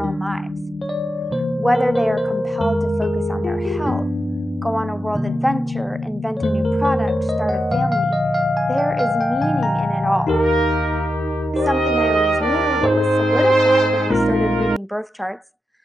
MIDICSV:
0, 0, Header, 1, 3, 480
1, 0, Start_track
1, 0, Key_signature, -3, "major"
1, 0, Tempo, 853485
1, 20, Time_signature, 6, 3, 24, 8
1, 8303, End_track
2, 0, Start_track
2, 0, Title_t, "Horn section"
2, 0, Program_c, 0, 61
2, 5782, Note_on_c, 0, 58, 90
2, 5782, Note_on_c, 0, 70, 98
2, 5784, Note_on_c, 0, 67, 75
2, 5788, Note_on_c, 0, 63, 78
2, 6235, Note_off_c, 0, 58, 0
2, 6235, Note_off_c, 0, 70, 0
2, 6476, Note_off_c, 0, 67, 0
2, 6478, Note_off_c, 0, 63, 0
2, 6500, Note_on_c, 0, 63, 95
2, 6500, Note_on_c, 0, 75, 103
2, 6505, Note_on_c, 0, 67, 75
2, 6508, Note_on_c, 0, 70, 79
2, 6954, Note_off_c, 0, 63, 0
2, 6954, Note_off_c, 0, 75, 0
2, 6976, Note_on_c, 0, 62, 101
2, 6976, Note_on_c, 0, 74, 110
2, 7197, Note_off_c, 0, 67, 0
2, 7198, Note_off_c, 0, 70, 0
2, 7215, Note_off_c, 0, 62, 0
2, 7215, Note_off_c, 0, 74, 0
2, 7221, Note_on_c, 0, 60, 101
2, 7221, Note_on_c, 0, 72, 110
2, 7229, Note_on_c, 0, 63, 76
2, 7230, Note_on_c, 0, 68, 73
2, 7919, Note_off_c, 0, 63, 0
2, 7920, Note_off_c, 0, 68, 0
2, 7932, Note_on_c, 0, 58, 80
2, 7932, Note_on_c, 0, 70, 87
2, 7938, Note_off_c, 0, 60, 0
2, 7938, Note_off_c, 0, 72, 0
2, 7942, Note_on_c, 0, 65, 66
2, 7944, Note_on_c, 0, 63, 71
2, 8303, Note_off_c, 0, 58, 0
2, 8303, Note_off_c, 0, 63, 0
2, 8303, Note_off_c, 0, 65, 0
2, 8303, Note_off_c, 0, 70, 0
2, 8303, End_track
3, 0, Start_track
3, 0, Title_t, "Tine electric piano"
3, 0, Program_c, 1, 4
3, 0, Control_c, 1, 64, 127
3, 19, Note_on_c, 1, 51, 45
3, 21, Note_on_c, 1, 55, 45
3, 22, Note_on_c, 1, 62, 51
3, 27, Control_c, 1, 64, 0
3, 115, Control_c, 1, 64, 127
3, 458, Note_on_c, 1, 73, 64
3, 498, Note_off_c, 1, 73, 0
3, 502, Note_on_c, 1, 74, 76
3, 715, Note_off_c, 1, 51, 0
3, 716, Note_off_c, 1, 55, 0
3, 716, Note_off_c, 1, 62, 0
3, 723, Note_off_c, 1, 74, 0
3, 738, Note_on_c, 1, 48, 47
3, 740, Note_on_c, 1, 52, 45
3, 744, Note_on_c, 1, 72, 79
3, 745, Control_c, 1, 64, 0
3, 747, Note_on_c, 1, 58, 48
3, 839, Control_c, 1, 64, 127
3, 851, Note_off_c, 1, 72, 0
3, 983, Note_on_c, 1, 70, 77
3, 1056, Note_off_c, 1, 48, 0
3, 1058, Note_off_c, 1, 52, 0
3, 1061, Note_off_c, 1, 58, 0
3, 1092, Note_off_c, 1, 70, 0
3, 1099, Note_on_c, 1, 72, 78
3, 1217, Note_off_c, 1, 72, 0
3, 1224, Note_on_c, 1, 72, 79
3, 1463, Control_c, 1, 64, 0
3, 1463, Note_on_c, 1, 41, 54
3, 1464, Note_on_c, 1, 51, 45
3, 1467, Note_off_c, 1, 72, 0
3, 1467, Note_on_c, 1, 70, 89
3, 1470, Note_on_c, 1, 56, 56
3, 1562, Control_c, 1, 64, 127
3, 1685, Note_off_c, 1, 70, 0
3, 1699, Note_on_c, 1, 68, 78
3, 1936, Note_on_c, 1, 65, 67
3, 1944, Note_off_c, 1, 68, 0
3, 2054, Note_on_c, 1, 67, 62
3, 2059, Note_off_c, 1, 65, 0
3, 2156, Note_off_c, 1, 41, 0
3, 2156, Note_off_c, 1, 51, 0
3, 2159, Note_off_c, 1, 56, 0
3, 2170, Note_on_c, 1, 43, 46
3, 2172, Note_on_c, 1, 62, 70
3, 2173, Note_on_c, 1, 53, 44
3, 2176, Note_on_c, 1, 59, 61
3, 2178, Note_off_c, 1, 67, 0
3, 2183, Control_c, 1, 64, 0
3, 2281, Control_c, 1, 64, 127
3, 2491, Note_off_c, 1, 43, 0
3, 2493, Note_off_c, 1, 53, 0
3, 2494, Note_off_c, 1, 59, 0
3, 2870, Note_off_c, 1, 62, 0
3, 2895, Note_on_c, 1, 48, 52
3, 2900, Note_on_c, 1, 51, 51
3, 2903, Control_c, 1, 64, 0
3, 2907, Note_on_c, 1, 58, 60
3, 3013, Control_c, 1, 64, 127
3, 3214, Note_off_c, 1, 48, 0
3, 3216, Note_off_c, 1, 51, 0
3, 3220, Note_off_c, 1, 58, 0
3, 3581, Note_on_c, 1, 73, 55
3, 3607, Note_on_c, 1, 41, 54
3, 3613, Note_off_c, 1, 73, 0
3, 3613, Note_on_c, 1, 51, 47
3, 3617, Note_on_c, 1, 57, 57
3, 3618, Note_on_c, 1, 72, 77
3, 3620, Control_c, 1, 64, 0
3, 3714, Control_c, 1, 64, 127
3, 3740, Note_off_c, 1, 72, 0
3, 3740, Note_on_c, 1, 70, 70
3, 3852, Note_on_c, 1, 72, 68
3, 3860, Note_off_c, 1, 70, 0
3, 3929, Note_off_c, 1, 41, 0
3, 3932, Note_off_c, 1, 51, 0
3, 3935, Note_off_c, 1, 57, 0
3, 3977, Note_off_c, 1, 72, 0
3, 3979, Note_on_c, 1, 73, 64
3, 4099, Note_on_c, 1, 75, 80
3, 4100, Note_off_c, 1, 73, 0
3, 4212, Note_on_c, 1, 78, 76
3, 4220, Note_off_c, 1, 75, 0
3, 4335, Note_on_c, 1, 46, 51
3, 4336, Note_off_c, 1, 78, 0
3, 4339, Note_on_c, 1, 50, 48
3, 4339, Note_on_c, 1, 77, 90
3, 4342, Control_c, 1, 64, 0
3, 4342, Note_on_c, 1, 53, 59
3, 4446, Note_off_c, 1, 77, 0
3, 4447, Control_c, 1, 64, 127
3, 4453, Note_on_c, 1, 77, 90
3, 4570, Note_on_c, 1, 75, 84
3, 4577, Note_off_c, 1, 77, 0
3, 4693, Note_on_c, 1, 77, 85
3, 4696, Note_off_c, 1, 75, 0
3, 4817, Note_off_c, 1, 77, 0
3, 4818, Note_on_c, 1, 80, 82
3, 4928, Note_off_c, 1, 80, 0
3, 4939, Note_on_c, 1, 79, 81
3, 5032, Note_off_c, 1, 46, 0
3, 5034, Note_off_c, 1, 50, 0
3, 5035, Note_off_c, 1, 53, 0
3, 5057, Note_on_c, 1, 77, 94
3, 5060, Note_off_c, 1, 79, 0
3, 5178, Note_on_c, 1, 79, 89
3, 5179, Note_off_c, 1, 77, 0
3, 5293, Note_on_c, 1, 46, 44
3, 5296, Note_on_c, 1, 50, 40
3, 5296, Note_on_c, 1, 80, 77
3, 5299, Note_off_c, 1, 79, 0
3, 5300, Note_on_c, 1, 53, 47
3, 5406, Note_off_c, 1, 80, 0
3, 5415, Note_on_c, 1, 82, 76
3, 5511, Note_off_c, 1, 46, 0
3, 5512, Note_off_c, 1, 50, 0
3, 5514, Note_off_c, 1, 53, 0
3, 5751, Note_off_c, 1, 82, 0
3, 5775, Note_on_c, 1, 63, 75
3, 5782, Control_c, 1, 64, 0
3, 5782, Note_on_c, 1, 67, 73
3, 5783, Note_on_c, 1, 39, 63
3, 5783, Note_on_c, 1, 51, 58
3, 5789, Note_on_c, 1, 70, 92
3, 5878, Control_c, 1, 64, 127
3, 6420, Note_off_c, 1, 63, 0
3, 6424, Note_off_c, 1, 67, 0
3, 6428, Note_off_c, 1, 70, 0
3, 6489, Note_on_c, 1, 63, 67
3, 6496, Note_on_c, 1, 67, 58
3, 6503, Note_on_c, 1, 72, 68
3, 7138, Note_off_c, 1, 63, 0
3, 7142, Note_off_c, 1, 67, 0
3, 7145, Note_off_c, 1, 72, 0
3, 7196, Note_off_c, 1, 39, 0
3, 7196, Note_off_c, 1, 51, 0
3, 7205, Note_on_c, 1, 63, 82
3, 7215, Note_on_c, 1, 44, 65
3, 7215, Note_on_c, 1, 68, 75
3, 7220, Control_c, 1, 64, 0
3, 7220, Note_on_c, 1, 72, 98
3, 7301, Control_c, 1, 64, 127
3, 7856, Note_off_c, 1, 63, 0
3, 7861, Note_off_c, 1, 68, 0
3, 7864, Note_off_c, 1, 72, 0
3, 7912, Note_off_c, 1, 44, 0
3, 7923, Note_on_c, 1, 56, 66
3, 7928, Note_on_c, 1, 60, 61
3, 7931, Note_on_c, 1, 63, 70
3, 7933, Note_on_c, 1, 46, 64
3, 7933, Note_on_c, 1, 65, 63
3, 7934, Note_on_c, 1, 34, 66
3, 7939, Note_on_c, 1, 70, 76
3, 7942, Control_c, 1, 64, 0
3, 8032, Control_c, 1, 64, 127
3, 8303, Note_off_c, 1, 34, 0
3, 8303, Note_off_c, 1, 46, 0
3, 8303, Note_off_c, 1, 56, 0
3, 8303, Note_off_c, 1, 60, 0
3, 8303, Note_off_c, 1, 63, 0
3, 8303, Note_off_c, 1, 65, 0
3, 8303, Note_off_c, 1, 70, 0
3, 8303, End_track
0, 0, End_of_file